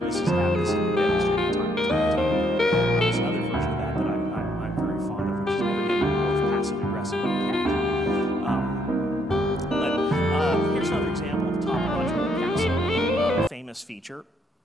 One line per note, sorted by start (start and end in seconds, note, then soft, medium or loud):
0.00 0.14 A#3 soft
0.00 0.14 C4 soft
0.00 0.14 D4 soft
0.00 0.14 D#4 soft
0.00 0.14 F4 medium
0.14 0.30 G4 medium
0.27 0.62 F2 medium
0.27 0.62 F3 medium
0.27 0.57 C5 medium
0.55 0.95 G#4 medium
0.67 0.96 G#3 medium
0.67 0.96 D#4 soft
0.67 0.96 F4 medium
0.67 0.96 G4 medium
0.96 1.34 G4 loud
1.09 1.44 A#1 medium
1.37 1.49 F4 medium
1.49 1.78 G#3 medium
1.49 1.78 A#3 soft
1.49 1.78 D4 medium
1.77 1.93 A#4 medium
1.90 2.26 D#2 medium
1.90 2.17 D#5 medium
2.17 2.56 C5 medium
2.31 2.60 G3 medium
2.31 2.60 C4 soft
2.31 2.60 D#4 soft
2.31 2.60 F4 medium
2.59 2.97 A#4 loud
2.72 3.08 A#1 medium
2.72 3.08 A#2 medium
3.01 3.08 A4 medium
3.13 3.42 G3 soft
3.13 3.42 C4 soft
3.13 3.42 D#4 soft
3.13 3.42 F4 medium
3.54 3.90 D2 medium
3.95 4.24 F#3 medium
3.95 4.24 C4 soft
3.95 4.24 D4 soft
3.95 4.24 D#4 medium
4.37 4.72 A1 medium
4.77 5.06 F#3 soft
4.77 5.06 C4 soft
4.77 5.06 D4 soft
4.77 5.06 D#4 medium
5.18 5.54 G2 medium
5.18 5.54 G3 medium
5.47 5.63 G4 medium
5.59 5.88 G3 medium
5.59 5.88 A#3 soft
5.59 5.88 F4 medium
5.89 6.05 F4 medium
6.01 6.36 D2 medium
6.01 6.36 D3 medium
6.01 6.70 G4 medium
6.42 6.70 G3 soft
6.42 6.70 A#3 soft
6.42 6.71 F4 medium
6.83 7.18 G2 medium
7.12 7.27 G4 medium
7.23 7.52 G3 soft
7.23 7.52 B3 soft
7.23 7.52 D#4 soft
7.23 7.52 F4 medium
7.53 7.68 F4 medium
7.65 8.00 D2 medium
7.65 8.00 D3 medium
7.65 8.34 G4 medium
8.06 8.34 G3 soft
8.06 8.34 B3 medium
8.06 8.35 D#4 soft
8.06 8.35 F4 medium
8.47 8.82 C2 medium
8.47 8.82 C3 medium
8.87 9.16 A#3 soft
8.87 9.16 C4 soft
8.87 9.16 D#4 medium
9.29 9.64 G1 medium
9.29 9.55 G4 medium
9.57 9.72 A#3 soft
9.71 9.98 A#3 medium
9.71 9.99 C4 soft
9.71 9.97 D4 medium
9.71 9.99 D#4 medium
9.97 10.14 G4 medium
10.11 10.46 F2 medium
10.11 10.41 A4 medium
10.39 10.55 A#4 loud
10.51 10.80 F3 soft
10.51 10.80 G3 soft
10.51 10.80 A3 soft
10.51 10.80 D#4 medium
10.51 10.80 G4 medium
10.80 11.17 F4 medium
10.92 11.27 C2 medium
11.32 11.61 F3 medium
11.32 11.61 G3 soft
11.32 11.61 A3 soft
11.32 11.62 D#4 medium
11.66 11.79 G4 medium
11.73 12.09 A#1 medium
11.73 11.89 F4 medium
11.88 11.97 D4 medium
11.96 12.09 C4 medium
12.08 12.20 D#4 medium
12.14 12.43 A3 soft
12.14 12.43 A#3 soft
12.14 12.43 D4 medium
12.14 12.29 D4 medium
12.28 12.39 D#4 medium
12.37 12.50 F4 medium
12.49 12.60 G4 medium
12.55 12.91 F1 medium
12.55 12.70 A4 medium
12.68 12.79 C4 medium
12.78 12.90 F4 medium
12.89 12.99 A4 medium
12.95 13.24 A3 medium
12.95 13.25 A#3 medium
12.95 13.25 D4 medium
12.95 13.11 A#4 medium
13.09 13.19 C5 medium
13.17 13.31 D5 loud
13.30 13.41 B4 medium
13.37 13.47 A1 medium
13.37 13.47 A2 medium
13.37 13.47 C5 loud